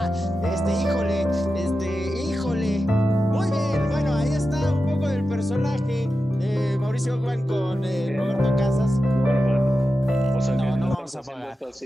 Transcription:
Already playing: F2 G3 B3 G4 B4 F5 G5 B5
0.01 F3
0.22 G3
0.43 E2 E5
0.65 G3 C5
0.84 C4 D5
1.04 G4
1.25 C4 C5
1.45 G4
1.65 C4
1.87 G4
2.07 C4
2.26 G3
2.46 E3
2.67 G3
2.88 A2 E5
3.08 A3
3.30 C#4
3.51 G4 C#5
3.72 D2 D5
3.94 A3
4.17 C4
4.40 F4
4.61 G2 B4
4.83 G3
5.07 D4
5.30 G4
5.55 C3 B4
5.81 G3
6.05 E4
6.30 G4
6.55 E4 C5
6.79 G4
7.04 E4
7.26 G4
7.49 E4 G4 B4
7.70 G3
7.93 C4
8.16 G3 B4 D5
8.38 C2 C3 G4 C5
8.82 G3
9.03 C5 E5
9.24 G4 B4 D5
9.66 E4
10.08 G3 C5 E5
10.50 C4
10.90 B1

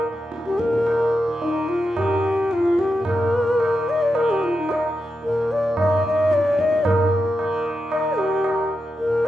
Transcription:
Already playing: D#2 A#2 D#3
0.12 D#2
0.32 tabla te
0.46 G4, tabla te
0.59 A#4, tabla ke
0.70 A#2, tabla te
0.87 tabla na
1.28 D#3
1.42 D#4, tabla tin
1.69 F4
1.85 D#3
1.97 G4, tabla na, tabla ge
2.42 D#2
2.51 F4, tabla te
2.66 tabla te
2.79 G4, tabla ke
2.92 tabla te
3.00 A#2
3.05 A#4, tabla na, tabla ge
3.56 D#3, tabla na
3.89 D#5
4.02 D5
4.13 D#3 A#4, tabla na
4.31 G4
4.42 F4, tabla na
4.57 D#4
4.69 D#2 D#5, tabla na
5.23 A#4, tabla tin
5.27 A#2
5.52 D5
5.77 D#5, tabla na, tabla ge
5.83 D#3
6.04 D#5, tabla ge
6.31 D5, tabla te
6.39 D#3
6.44 tabla te
6.59 D#5, tabla ke
6.72 tabla te
6.85 A#2 A#4, tabla na, tabla ge
7.39 D#3, tabla na
7.66 tabla na
7.91 D#3 D#5, tabla na
8.18 G4, tabla na
8.44 tabla na
8.51 D#2
8.97 A#4, tabla tin
9.07 A#2
9.25 tabla na

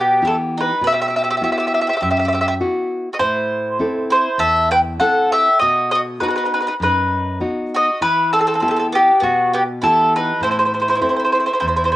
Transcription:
Already playing: B2 B3
0.00 G4
0.22 E3 B3 E4 G4
0.27 A4
0.58 D#4 B4
0.81 B2 B4
0.87 E5
0.92 G4 E5
1.01 G4 E5
1.08 G4 E5
1.16 G4 E5
1.24 G4 E5
1.30 G4 E5
1.37 G4 E5
1.41 B3 E4 F#4 G4 E5
1.52 G4 E5
1.58 G4 E5
1.67 G4 E5
1.74 G4 E5
1.81 G4 E5
1.87 G4 E5
1.93 G4 E5
2.01 F#2 G4 E5
2.11 G4 E5
2.17 G4 E5
2.25 G4 E5
2.33 G4 E5
2.41 G4 E5
2.48 G4 E5
2.61 B3 E4 F#4
3.13 F#4 D#5
3.19 A2 E4 C5
3.79 C4 E4 A4
4.10 E4 C5
4.38 E2 A4 E5
4.71 B4 G5
5.00 C4 E4 A4 F#5
5.32 G4 E5
5.59 B2 F#4 D#5
5.91 F#4 D#5
6.20 B3 D#4 F#4 B4
6.28 D#4 B4
6.36 D#4 B4
6.45 D#4 B4
6.54 D#4 B4
6.60 D#4 B4
6.67 D#4 B4
6.80 F#2 D#4 B4
7.40 B3 D#4 F#4
7.74 F#4 D#5
8.01 E3 E4 B4
8.33 C4 A4
8.39 C4 A4
8.47 C4 A4
8.54 C4 A4
8.60 B3 C4 E4 G4 A4
8.68 C4 A4
8.76 C4 A4
8.92 B3 G4
9.20 B2 B3 F#4
9.54 B3 G4
9.82 E3 B3 E4 G4 A4
10.16 D#4 B4
10.41 A2 E4 C5
10.51 E4 C5
10.59 E4 C5
10.65 E4 C5
10.74 E4 C5
10.80 E4 C5
10.88 E4 C5
10.95 E4 C5
11.01 C4 E4 A4 C5
11.09 E4 C5
11.16 E4 C5
11.24 E4 C5
11.32 E4 C5
11.40 E4 C5
11.46 E4 C5
11.53 E4 C5
11.60 E2 E4 C5
11.68 E4 C5
11.76 E4 C5
11.84 E4 C5
11.92 E4 C5

